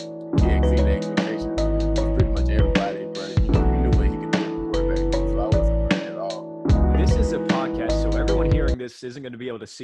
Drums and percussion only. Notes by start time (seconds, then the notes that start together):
0.38 kick, closed hi-hat
0.77 closed hi-hat
1.02 closed hi-hat
1.17 finger snap, snare, closed hi-hat
1.58 closed hi-hat
1.80 closed hi-hat
1.96 closed hi-hat
2.20 kick
2.37 closed hi-hat
2.59 kick
2.75 finger snap, snare, closed hi-hat
3.15 open hi-hat
3.37 kick
3.54 kick, closed hi-hat
3.93 kick, closed hi-hat
4.33 finger snap, snare, closed hi-hat
4.74 closed hi-hat
4.96 closed hi-hat
5.12 closed hi-hat
5.52 kick, closed hi-hat
5.91 finger snap, snare, closed hi-hat
6.30 closed hi-hat
6.70 kick, closed hi-hat
7.09 kick, closed hi-hat
7.49 finger snap, snare, closed hi-hat
7.90 closed hi-hat
8.12 closed hi-hat
8.28 closed hi-hat
8.52 kick
8.68 closed hi-hat